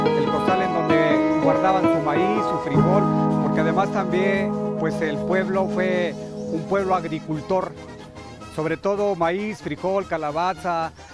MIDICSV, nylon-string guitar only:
0, 0, Header, 1, 2, 480
1, 0, Start_track
1, 0, Key_signature, 5, "minor"
1, 0, Tempo, 419580
1, 1262, Time_signature, 4, 2, 24, 8
1, 10333, End_track
2, 0, Start_track
2, 0, Title_t, "Nylon-string guitar"
2, 0, Program_c, 0, 24
2, 62, Note_on_c, 0, 70, 86
2, 283, Note_off_c, 0, 70, 0
2, 308, Note_on_c, 0, 68, 76
2, 526, Note_off_c, 0, 68, 0
2, 544, Note_on_c, 0, 66, 74
2, 994, Note_off_c, 0, 66, 0
2, 1023, Note_on_c, 0, 64, 87
2, 1244, Note_off_c, 0, 64, 0
2, 1262, Note_on_c, 0, 63, 92
2, 1600, Note_off_c, 0, 63, 0
2, 1625, Note_on_c, 0, 61, 81
2, 1734, Note_off_c, 0, 61, 0
2, 1743, Note_on_c, 0, 63, 77
2, 2081, Note_off_c, 0, 63, 0
2, 2099, Note_on_c, 0, 64, 84
2, 2211, Note_off_c, 0, 64, 0
2, 2464, Note_on_c, 0, 66, 83
2, 2684, Note_off_c, 0, 66, 0
2, 2702, Note_on_c, 0, 68, 85
2, 2923, Note_off_c, 0, 68, 0
2, 3182, Note_on_c, 0, 68, 80
2, 4576, Note_off_c, 0, 68, 0
2, 10333, End_track
0, 0, End_of_file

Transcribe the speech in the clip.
el costal en donde guardaban su maíz, su frijol, porque además también pues el pueblo fue un pueblo agricultor, sobre todo maíz, frijol, calabaza,